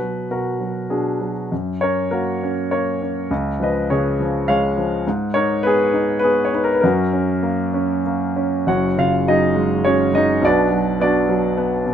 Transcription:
Already playing: B2 F#4 B4
0.01 F#3
0.30 B2 F#4 A#4
0.60 F#3
0.90 B2 D4 G#4
1.21 F#3
1.52 F#2
1.81 C#4 A#4 C#5
2.11 A#3 F#4 A#4
2.43 C#4
2.71 A#3 A#4 C#5
3.02 C#4
3.31 C#2
3.60 F3 B4 D#5
3.90 C#3 G#4 C#5
4.20 F3
4.48 G#3 C#5 F5
4.78 F3
5.07 G#2
5.34 D#4 A#4 C#5
5.63 B3 G#4 B4
5.94 D#4
6.19 B3 B4
6.24 G#4
6.45 C#5
6.53 D#4 B4
6.64 A#4
6.73 B4
6.81 F#2 F#4 A#4
7.13 C#4
7.43 A#3
7.74 C#4
8.06 A#3
8.36 C#4
8.67 F#1 F#2 F#4 C#5 F#5
8.97 C#3 F4 F5
9.27 F#3 D#4 G#4 D#5
9.56 G#3
9.85 F#3 C#4 C#5
10.13 G#3 D#4 D#5
10.42 B1 B2 D5
10.46 D4 F#4 B4
10.71 F#3
11.00 B3 D4 F#4 D5
11.29 F#3
11.57 B3
11.86 B2

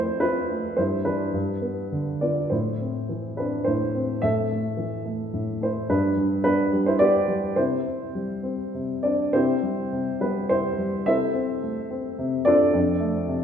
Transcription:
Already playing: F2 A3 C4 E4 F4 C5 D5
0.20 C4 F4 B4
0.50 A3
0.77 G2 E4 C5
1.05 E3 D4 B4
1.34 G2
1.62 B3
1.92 D3
2.21 B3 F4 D5
2.50 A2 E4 C5
2.81 C4
3.09 E3
3.37 C4 D4 B4
3.64 A2 E4 C5
3.95 C4
4.22 A2 A4 E5
4.51 A3
4.77 E3
5.05 A3
5.33 A2
5.61 A3 E4 C5
5.89 G2 D4 B4
6.16 G3
6.44 B3 D4 B4
6.73 G3
6.86 E4 C5
6.99 B3 G4 D5
7.28 G3
7.56 C3 E4 C5
7.87 C4
8.15 G3
8.43 C4
8.74 C3
9.03 C4 D4 D5
9.33 C3 C4 E4 G4 C5
9.62 G3
9.93 C3
10.20 G3 B3 B4
10.49 C3 C4 E4 C5
10.78 G3
11.06 C3 E4 A4 C5 E5
11.33 C4
11.62 A3
11.91 C4
12.18 C3
12.45 C4 D4 F4 A4 D5
12.73 F2
13.00 A3
13.28 C3

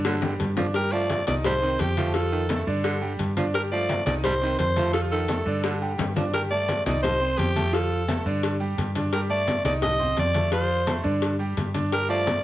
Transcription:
Already playing: G2 D3 D4 D5
0.05 D3, cowbell, high bongo, high conga
0.22 G3 G4 G5, low bongo
0.40 G2, cowbell, high conga
0.57 F3 D4 D5 D6, cowbell, low bongo, high conga
0.74 G3 G4 A#4 G5, cowbell, high conga
0.92 F3 A3 A4 D5 A5, high conga
1.10 cowbell, high conga
1.27 C2 D#4 D5 D#5 D#6, cowbell, high conga
1.44 G3 C5, cowbell, high conga, low conga
1.62 D#3 C4 C5 C6, high conga
1.79 F2 G4, cowbell, high conga
1.97 F3 A3 A4 A5, cowbell, high conga
2.14 F3 F4 A4 F5, cowbell
2.32 D#3, high conga
2.49 A3 A4 A5, cowbell, high conga
2.67 G2 D3 D4 D5, high conga
2.84 D3, cowbell, high conga
3.01 G3 G4 G5, high conga
3.19 G2, cowbell, high conga
3.37 F3 D4 D5 D6, cowbell, high conga
3.54 G3 G4 A#4 G5, cowbell
3.72 F3 A3 A4 D5 A5, high conga
3.89 cowbell, high conga
4.06 C2 D#4 D5 D#5 D#6, cowbell, high conga
4.24 G3 C5, cowbell, high conga, low conga
4.41 D#3 C4 C5 C6, high conga
4.59 F2 C5, cowbell, high conga
4.76 F3 A3 A4 A5, cowbell, high conga
4.93 F3 F4 A4 F5, cowbell, high conga
5.12 D#3 A4, high conga
5.28 A3 A4 A5, cowbell, high conga
5.46 G2 D3 D4 D5, high conga
5.64 D3, cowbell, high bongo, high conga
5.81 G3 G4 G5, high conga
5.98 G2, cowbell, low bongo, high conga
6.16 F3 D4 D5 D6, cowbell, low bongo, high conga
6.34 G3 G4 A#4 G5, cowbell, high conga
6.51 A3 A4 D5 A5, high conga
6.69 cowbell, high conga
6.86 C2 D#4 D5 D#5 D#6, cowbell, high conga
7.03 C5, cowbell, high conga, low conga
7.21 C4 C5 C6, high conga
7.38 F2 G4, cowbell, high conga
7.56 A3 A4 A5, cowbell, high conga
7.73 F3 F4 A4 F5, cowbell, high conga
7.91 high conga
8.08 A3 A4 A5, cowbell, high conga
8.25 G2 D3 D4 D5, high conga
8.43 cowbell, high conga
8.60 G3 G4 G5, high conga
8.78 G2, cowbell, high conga
8.95 D4 D5 D6, cowbell, high conga
9.13 G3 G4 A#4 G5, cowbell
9.30 A3 A4 D5 A5, high conga
9.48 cowbell, high conga
9.64 C2 D#4 D5 D#5 D#6, cowbell, high conga
9.82 D#5, cowbell, high conga, low conga
9.99 C4 C5 C6, high conga, low conga
10.17 F2 D5, cowbell, high conga
10.34 A3 A4 A5, cowbell, high conga
10.51 F3 F4 C5 F5, cowbell, high conga
10.70 high conga
10.86 A3 A4 A5, cowbell, high conga
11.03 G2 D3 D4 D5, high conga
11.22 cowbell, high conga
11.39 G3 G4 G5, high conga
11.57 G2, cowbell, high conga
11.74 D4 D5 D6, cowbell, high conga
11.92 G3 G4 A#4 G5, cowbell
12.09 F3 A3 A4 D5 A5, high conga
12.27 cowbell, high conga

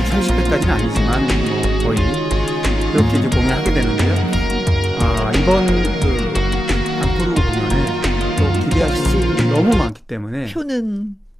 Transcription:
Already playing: A#1 A#2 C#3 F3 A#3 C#4 F4 A#4 C5 F5
0.12 F4, closed hi-hat
0.28 A#1 A#3, closed hi-hat
0.45 F4, closed hi-hat, mid tom
0.62 G#1 D#3 G#3 C#4 D#4 G#4 C#5, kick, closed hi-hat
0.79 G#4, closed hi-hat, mid tom
0.96 G#1 G#3 F#4, closed hi-hat
1.13 G#4, snare, closed hi-hat
1.30 G#1 G#3, snare, clap, closed hi-hat
1.46 G#4, closed hi-hat
1.63 G#1 G#3, closed hi-hat
1.80 G#4, closed hi-hat
1.97 G#1 G#3 F4, kick, closed hi-hat
2.14 G#4, closed hi-hat
2.31 G#1 G#3 C#4 D#4 G#4 C#5, closed hi-hat
2.48 G#4, closed hi-hat
2.64 G#1 G#3, snare, clap, closed hi-hat
2.81 G#4, closed hi-hat
2.98 G#2 G#3, kick, closed hi-hat, mid tom
3.15 G#4, closed hi-hat, mid tom
3.32 F#1 C#3 F#3 A#3 C#4 D#4 F#4 A#4, kick, closed hi-hat
3.49 F#4, closed hi-hat
3.66 F#1 A#3, closed hi-hat
3.83 F#4, closed hi-hat
3.99 F#2 A#3, snare, clap, closed hi-hat
4.16 F#4, closed hi-hat
4.33 F#1 A#3 A#4, kick, closed hi-hat
4.50 F#4, closed hi-hat
4.67 F#2 A#3, kick, closed hi-hat
4.84 F#4, closed hi-hat
5.00 F#1 F#3 A#3 C#4 D#4 F#4 G#4, kick, closed hi-hat
5.17 F#4, closed hi-hat
5.34 F#1 A#3 A#4, snare, clap, closed hi-hat
5.51 F#4, closed hi-hat
5.68 F#1 A#3, closed hi-hat
5.85 F#4, closed hi-hat, mid tom
6.02 F#1 D#3 F#3 A#3 D#4 F#4 A#4 F5, kick, closed hi-hat
6.19 F#4, closed hi-hat, mid tom
6.35 F#1 A#3 F#4, closed hi-hat
6.52 F#4, snare, closed hi-hat
6.69 F#1 A#3, snare, clap, closed hi-hat
6.86 F#4, closed hi-hat
7.03 F#1 A#3, kick, closed hi-hat
7.20 F#4, closed hi-hat
7.36 F#1 A#3 F4, kick, closed hi-hat
7.53 F#4, closed hi-hat
7.70 F#1 F#3 D#4 F4 A#4, closed hi-hat
7.87 F4, closed hi-hat
8.04 F#1 F4, snare, clap, closed hi-hat
8.21 D#5, closed hi-hat
8.38 F#2 F#4, kick, closed hi-hat, mid tom
8.54 F#4, closed hi-hat, mid tom
8.71 A#1 A#2 C#3 F3 A#3 C#4 F4 A#4 C5, kick, closed hi-hat
8.88 F4, closed hi-hat
9.05 A#1 A#3, closed hi-hat
9.22 F4, closed hi-hat
9.39 A#2 A#3, snare, clap, closed hi-hat
9.55 F4, closed hi-hat
9.72 A#1 A#3 F4, kick, closed hi-hat

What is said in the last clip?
어, 30회까지는 아니지만 뭐 거의 그렇게 음. 이제 공연을 하게 되는데요. 네. 아 이번 그 앙코르 공연에 또 기대하시는 분들이 너무 많기 때문에 표는